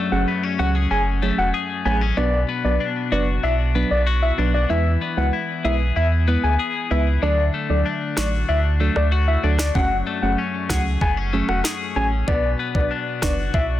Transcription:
Already playing: clean electric guitar F#2 A3 F#4
0.12 sub bass F#1, synth stab F#3 A3 C#4 G#4, soft synth lead F#5
0.28 clean electric guitar B3
0.43 clean electric guitar C#4
0.59 sub bass C#2, synth stab F#3 A3 C#4 G#4, clean electric guitar F#4, soft synth lead F#5
0.75 clean electric guitar G#4
0.91 sub bass F#1, clean electric guitar C#4, soft synth lead G#5
1.22 synth stab F#3 A3 C#4 G#4, clean electric guitar A3
1.38 sub bass E1, soft synth lead F#5
1.54 clean electric guitar G#4
1.85 sub bass A1, synth stab F#3 A3 C#4 G#4, clean electric guitar B3, soft synth lead G#5
2.01 clean electric guitar C#4
2.17 sub bass B1, clean electric guitar B2, synth stab F#3 B3 D4 B4, soft synth lead D5
2.49 clean electric guitar B3
2.64 sub bass B1, synth stab F#3 B3 D4 B4, soft synth lead D5
2.80 clean electric guitar D4
3.12 sub bass F#1, synth stab F#3 B3 D4 B4, clean electric guitar F#4, soft synth lead D5
3.43 sub bass B1, clean electric guitar D4, soft synth lead E5
3.75 synth stab F#3 B3 D4 B4, clean electric guitar B3
3.91 sub bass B1, soft synth lead D5
4.07 clean electric guitar F#4
4.22 soft synth lead E5
4.38 sub bass B1, synth stab F#3 B3 D4 B4, clean electric guitar D4
4.54 soft synth lead D5
4.69 sub bass E2, clean electric guitar E3, synth stab G#3 B3 E4 B4, soft synth lead E5
5.01 clean electric guitar B3
5.17 sub bass C#2, synth stab G#3 B3 E4 B4, soft synth lead F#5
5.33 clean electric guitar E4
5.64 sub bass B1, synth stab G#3 B3 E4 B4, clean electric guitar G#4, soft synth lead E5
5.96 sub bass E2, clean electric guitar E4, soft synth lead E5
6.27 synth stab G#3 B3 E4 B4, clean electric guitar B3
6.44 sub bass D2, soft synth lead G#5
6.59 clean electric guitar G#4
6.91 sub bass C#2, synth stab G#3 B3 E4 B4, clean electric guitar E4, soft synth lead E5
7.22 sub bass D2, clean electric guitar D3, synth stab F#3 A3 D4 A4, soft synth lead D5
7.54 clean electric guitar A3
7.70 sub bass D2, synth stab F#3 A3 D4 A4, soft synth lead D5
7.86 clean electric guitar D4
8.17 sub bass A1, synth stab F#3 A3 D4 A4, clean electric guitar F#4, soft synth lead D5, cross-stick, snare
8.49 sub bass D2, clean electric guitar D4, soft synth lead E5
8.80 synth stab F#3 A3 D4 A4, clean electric guitar A3
8.96 sub bass D2, soft synth lead D5, cross-stick
9.12 clean electric guitar F#4
9.28 soft synth lead E5
9.43 sub bass D2, synth stab F#3 A3 D4 A4, clean electric guitar D4
9.59 soft synth lead D5, cross-stick, snare
9.75 sub bass F#1, clean electric guitar F#2, synth stab F#3 A3 C#4 G#4, soft synth lead F#5, kick
10.07 clean electric guitar A3
10.22 sub bass F#1, synth stab F#3 A3 C#4 G#4, soft synth lead F#5
10.38 clean electric guitar C#4
10.70 sub bass C#2, synth stab F#3 A3 C#4 G#4, clean electric guitar G#4, soft synth lead F#5, kick, cross-stick, snare
11.01 sub bass F#1, clean electric guitar B3, soft synth lead G#5, kick
11.17 clean electric guitar C#4
11.33 synth stab F#3 A3 C#4 G#4, clean electric guitar A3
11.49 sub bass E1, soft synth lead F#5, cross-stick
11.64 clean electric guitar G#4, cross-stick, snare
11.96 sub bass A1, synth stab F#3 A3 C#4 G#4, clean electric guitar C#4, soft synth lead G#5
12.27 sub bass B1, clean electric guitar B2, synth stab F#3 B3 D4 B4, soft synth lead D5, kick
12.59 clean electric guitar B3
12.75 sub bass B1, synth stab F#3 B3 D4 B4, soft synth lead D5, kick
12.91 clean electric guitar D4
13.22 sub bass F#1, synth stab F#3 B3 D4 B4, clean electric guitar F#4, soft synth lead D5, kick, cross-stick, snare
13.54 sub bass B1, clean electric guitar D4, soft synth lead E5, kick

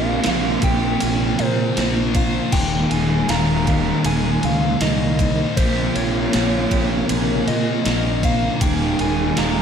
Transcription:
Already playing: fingered electric bass A#1, distorted electric guitar A#2 F3 A#3, analog synth pad C3 C#3 A#3, overdriven electric guitar C4 F4, twelve-string acoustic guitar G4, soft synth lead F5
0.24 fingered electric bass A#1, distorted electric guitar A#2 F3 A#3, twelve-string acoustic guitar F4, snare, ride
0.62 fingered electric bass A#1, twelve-string acoustic guitar G4, soft synth lead G5, kick, ride
1.00 fingered electric bass A#1, distorted electric guitar A#2 F3 A#3, twelve-string acoustic guitar G#4, ride
1.38 fingered electric bass A#2, distorted electric guitar F3 A#3, soft synth lead C5, ride
1.76 fingered electric bass A#1, distorted electric guitar A#2 F3 A#3, twelve-string acoustic guitar A#4, snare, ride
1.97 snare
2.15 twelve-string acoustic guitar C5, soft synth lead F5, kick, ride
2.51 fingered electric bass D#1, distorted electric guitar D#2 A#2 D#3, analog synth pad D#3 G#3, overdriven electric guitar G#3, twelve-string acoustic guitar G#4, soft synth lead G5, kick, crash
2.55 overdriven electric guitar A#3 D#4
2.91 fingered electric bass D#1, soft synth lead G#5, ride
3.28 fingered electric bass D#1, distorted electric guitar D#2 A#2 D#3, twelve-string acoustic guitar F4, soft synth lead A#5, snare, ride
3.67 twelve-string acoustic guitar G4, kick, ride
4.04 fingered electric bass D#1, distorted electric guitar D#2 A#2 D#3, twelve-string acoustic guitar G#4, soft synth lead G#5, ride
4.43 fingered electric bass C#2, distorted electric guitar A#2 D#3, soft synth lead F5, ride
4.81 fingered electric bass C2, distorted electric guitar D#2 A#2 D#3, twelve-string acoustic guitar A#4, soft synth lead D#5, snare, ride
5.19 twelve-string acoustic guitar C5, kick, ride
5.57 fingered electric bass A#1, distorted electric guitar A#2 F3 A#3, analog synth pad C3 C#3, overdriven electric guitar C4 F4, twelve-string acoustic guitar G4, soft synth lead C5, kick, ride
5.96 fingered electric bass A#1, soft synth lead C#5, ride
6.33 fingered electric bass A#1, distorted electric guitar A#2 F3 A#3, twelve-string acoustic guitar F4, snare, ride
6.71 fingered electric bass A#1, twelve-string acoustic guitar G4, kick, ride
7.09 fingered electric bass A#1, distorted electric guitar A#2 F3 A#3, twelve-string acoustic guitar G#4, ride
7.48 fingered electric bass A#2, distorted electric guitar F3 A#3, soft synth lead D#5, ride
7.85 fingered electric bass A#1, distorted electric guitar A#2 F3 A#3, twelve-string acoustic guitar A#4, snare, ride
8.05 snare
8.23 twelve-string acoustic guitar C5, soft synth lead F5, kick, ride
8.61 fingered electric bass D#1, distorted electric guitar D#2 A#2 D#3, analog synth pad D#3 G#3, overdriven electric guitar G#3 A#3 D#4, twelve-string acoustic guitar G#4, soft synth lead G5, kick, ride
8.99 fingered electric bass D#1, soft synth lead G#5, ride
9.37 fingered electric bass D#1, distorted electric guitar D#2 A#2 D#3, twelve-string acoustic guitar F4, soft synth lead A#5, snare, ride

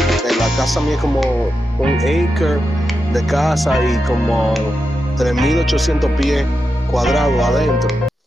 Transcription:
Already playing: analog synth bass F1, supersaw synth D#4 F4 G#4 C5 F5, grand piano C5
0.09 snare
0.19 closed hi-hat
0.30 snare
0.38 analog synth bass A#1, string section G#3 A#3, clean electric guitar C4 C#4 F4 G#4 A#4, crash
1.23 finger snap
1.83 analog synth bass D#2, string section D#3 F#3 G#4 F5, clean electric guitar G#3 C#4 F4 F#4
1.87 clean electric guitar A#4
2.90 finger snap
3.71 analog synth bass C#2, string section C#3 D#4 C5, clean electric guitar G#3 C#4 D#4 F4
3.75 clean electric guitar C5
4.56 finger snap
5.38 analog synth bass B1, clean electric guitar B3 C#4 D#4 F#4, string section B3 D#4 A#4
5.42 clean electric guitar A#4
6.23 finger snap
7.04 analog synth bass A#1, string section G#3, clean electric guitar C4 C#4 F4 G#4 A#4, grand piano F5, synth arpeggio sound F5
7.18 synth arpeggio sound A#5
7.27 synth arpeggio sound G#4
7.39 grand piano D#5, synth arpeggio sound F5
7.48 synth arpeggio sound A#4
7.59 synth arpeggio sound G#4
7.69 grand piano C5, synth arpeggio sound F5
7.80 synth arpeggio sound A#5
7.89 synth arpeggio sound G#4, finger snap
8.01 grand piano C5, synth arpeggio sound F5

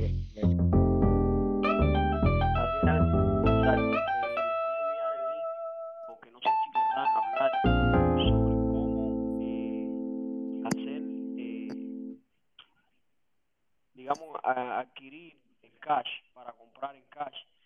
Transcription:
0.43 double bass F2
0.59 double bass F2
0.72 double bass F1, tine electric piano A3 C4 D#4 G4
1.02 double bass E1, tine electric piano G#3 B3 D4 G4
1.65 clean electric guitar E5
1.79 double bass D2, clean electric guitar D5
1.95 clean electric guitar G5
2.12 clean electric guitar E5
2.23 double bass E1, clean electric guitar D5
2.41 clean electric guitar G5
2.55 clean electric guitar E5
2.83 double bass E2
3.00 double bass E2
3.13 double bass G1, tine electric piano G#3 B3 D4 G4
3.43 double bass A1, tine electric piano A3 C4 E4 A4, clean electric guitar E5
3.63 clean electric guitar G5
3.77 clean electric guitar D5
3.93 clean electric guitar E5
4.08 clean electric guitar G5
4.23 clean electric guitar D5
4.37 clean electric guitar E5
6.46 clean electric guitar A5
6.75 clean electric guitar A5
6.91 clean electric guitar G5
7.05 clean electric guitar A5
7.23 clean electric guitar G5
7.33 tine electric piano E5, clean electric guitar E5
7.53 clean electric guitar G5
7.64 double bass A#1, tine electric piano C4 D4 F4 G#4 F5, clean electric guitar F5
7.81 double bass A#2
7.93 double bass E2, tine electric piano C4 D4 F4 G#4 G5
8.23 double bass A1, tine electric piano A3 C4 E4
8.27 tine electric piano A4

